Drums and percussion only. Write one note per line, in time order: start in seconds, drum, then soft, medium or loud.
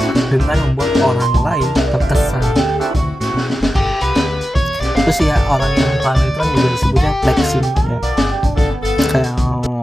0.01 snare soft
0.15 snare loud
0.15 closed hi-hat medium
0.40 kick medium
0.40 closed hi-hat medium
0.54 kick loud
0.54 snare soft
0.54 closed hi-hat medium
0.80 snare soft
0.80 closed hi-hat medium
0.95 snare loud
0.95 closed hi-hat medium
1.20 closed hi-hat medium
1.34 kick loud
1.34 closed hi-hat medium
1.61 closed hi-hat medium
1.75 snare loud
1.75 closed hi-hat medium
2.00 kick medium
2.00 closed hi-hat medium
2.15 kick loud
2.15 closed hi-hat medium
2.42 closed hi-hat medium
2.56 snare loud
2.56 closed hi-hat medium
2.81 closed hi-hat medium
2.95 kick loud
2.95 closed hi-hat medium
3.21 snare soft
3.21 closed hi-hat medium
3.37 snare medium
3.50 snare medium
3.63 snare loud
3.75 kick loud
3.75 crash medium
4.01 closed hi-hat medium
4.15 snare loud
4.15 closed hi-hat medium
4.41 closed hi-hat medium
4.56 kick loud
4.56 closed hi-hat medium
4.82 snare soft
4.82 closed hi-hat medium
4.96 snare loud
4.96 closed hi-hat medium
5.22 kick medium
5.22 closed hi-hat medium
5.36 kick loud
5.36 closed hi-hat medium
5.62 closed hi-hat medium
5.76 snare loud
5.76 closed hi-hat medium
6.02 closed hi-hat medium
6.16 kick loud
6.16 snare soft
6.16 closed hi-hat medium
6.43 closed hi-hat medium
6.57 snare loud
6.57 closed hi-hat medium
6.82 kick medium
6.82 closed hi-hat medium
6.96 kick loud
6.96 closed hi-hat medium
7.22 snare soft
7.22 closed hi-hat medium
7.37 snare loud
7.37 closed hi-hat medium
7.63 closed hi-hat medium
7.76 kick loud
7.76 closed hi-hat medium
8.03 closed hi-hat medium
8.17 snare loud
8.17 closed hi-hat medium
8.43 kick medium
8.43 closed hi-hat medium
8.58 kick loud
8.58 snare soft
8.58 closed hi-hat medium
8.85 closed hi-hat medium
8.98 snare loud
8.98 closed hi-hat medium
9.24 closed hi-hat medium
9.38 kick loud
9.38 closed hi-hat medium
9.63 closed hi-hat medium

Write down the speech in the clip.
dengan membuat orang lain terkesan terus ya orang yang pamer itu kan juga disebutnya flexing ya. Kayak